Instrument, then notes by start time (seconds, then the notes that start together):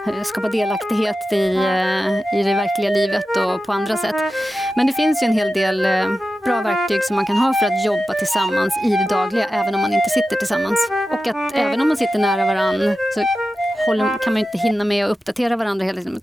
flute
0.08 G#4
0.32 A#4
0.56 G5
0.81 G#4
1.06 F5
1.31 D#5
1.54 C4
1.80 C5
2.03 D#5
2.24 F5
2.44 G5
2.64 F5
2.84 D#5
3.07 D5
3.27 A#4
3.47 G#4
3.69 G4
3.90 F4
4.10 D#4
4.32 C5
4.53 G5
4.74 G#5
4.93 G5
5.14 F5
5.35 D#5
5.55 D5
5.77 C5
5.98 A#4
6.19 G#4
6.41 G4
6.65 F4
6.90 C5
7.10 G#5
7.30 A#5
7.49 G5
7.69 F5
7.89 D#5
8.10 D5
8.30 A#5
8.51 C5
8.70 G#5
8.90 G5
9.08 G#4
9.32 C5
9.51 F5
9.72 G5
9.91 F5
10.09 D#5
10.29 C5
10.49 D5
10.69 A#4
10.89 G4
11.09 D#4
11.31 D4
11.52 C#4
11.76 A#4
11.97 F5
12.17 G5
12.36 F5
12.57 D#5
12.78 C#5
12.97 C5
13.18 G5
13.37 A#4
13.56 F5
13.76 D#5
13.97 C4
14.18 C5
14.39 E5
14.57 F5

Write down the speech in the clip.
skapa delaktighet i, i det verkliga livet och på andra sätt. Men det finns ju en hel del bra verktyg som man kan ha för att jobba tillsammans i det dagliga även om man inte sitter tillsammans. Och att även om man sitter nära varann så håller, kan man inte hinna med att uppdatera varandra hela tiden.